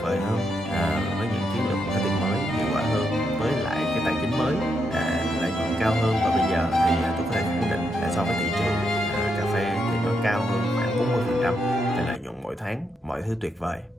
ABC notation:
X:1
M:4/4
L:1/16
Q:1/4=99
K:Cm
V:1 name="Violin"
g =b g b g b g b g b g b g b g b | g e g e g e g e g e g e g e g e | [K:Fm] g =e g e g e g e g e g e g e g e | a f a f a f a f c' a c' a c' a c' a |
d' b d' b d' b d' b ^g f g f g f g f |]
V:2 name="Violin"
=B2 d2 f2 e2 d2 c2 d2 f2 | e2 d2 c2 d2 e4 d2 c2 | [K:Fm] =e6 f2 g2 e2 g f g2 | f2 a2 g2 f2 e2 f2 c2 G2 |
F2 B2 d2 c2 =B2 B2 G2 ^G2 |]
V:3 name="Viola"
=B, D B, D B, D B, D B, D B, D B, D B, D | E C E C E C E C E C E C E C E C | [K:Fm] =E C E C E C E C E C E C E C E C | A, C A, C A, C A, C A F A F A F A F |
D F D F D F D F =D F D F D F D F |]
V:4 name="Cello" clef=bass
G,,4 G,,4 G,,4 G,,4 | E,,4 E,,4 E,,4 E,,4 | [K:Fm] =E,,4 E,,4 E,,4 E,,4 | F,,4 F,,4 A,,4 A,,4 |
B,,4 B,,4 =B,,4 B,,4 |]